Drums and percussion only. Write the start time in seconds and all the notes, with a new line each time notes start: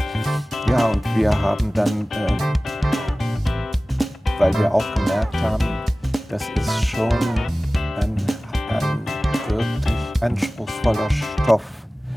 0.24 closed hi-hat
0.51 snare, closed hi-hat
0.68 kick
0.78 snare, closed hi-hat
0.94 kick
1.05 open hi-hat
1.31 kick, closed hi-hat
1.59 kick, closed hi-hat
1.75 snare
1.86 snare, closed hi-hat
2.13 closed hi-hat
2.29 kick
2.39 closed hi-hat
2.55 kick
2.67 snare, closed hi-hat
2.83 kick
2.92 snare, closed hi-hat
3.08 kick
3.20 open hi-hat
3.47 kick, closed hi-hat
3.73 kick, closed hi-hat
3.89 snare
4.00 snare, closed hi-hat
4.27 kick, closed hi-hat
4.53 closed hi-hat
4.80 snare, closed hi-hat
4.96 kick
5.06 snare, closed hi-hat
5.22 kick
5.33 open hi-hat
5.60 kick, closed hi-hat
5.87 kick, closed hi-hat
6.03 snare
6.14 snare, closed hi-hat
6.41 closed hi-hat
6.57 kick
6.67 closed hi-hat
6.83 kick
6.94 snare, closed hi-hat
7.11 kick
7.21 snare, closed hi-hat
7.36 kick
7.48 open hi-hat
7.75 kick, closed hi-hat
8.01 kick, closed hi-hat
8.18 snare
8.28 snare, closed hi-hat
8.55 kick, closed hi-hat
8.80 closed hi-hat
9.07 snare, closed hi-hat
9.24 kick
9.34 snare, closed hi-hat
9.50 kick
9.62 open hi-hat
9.88 kick, closed hi-hat
10.15 kick, closed hi-hat
10.42 snare, closed hi-hat
10.69 closed hi-hat
10.84 kick
10.94 closed hi-hat
11.10 kick
11.22 snare, closed hi-hat
11.38 kick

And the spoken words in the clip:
Ja, und wir haben dann, ähm, weil wir auch gemerkt haben, das ist schon ein, ein wirklich anspruchsvoller Stoff,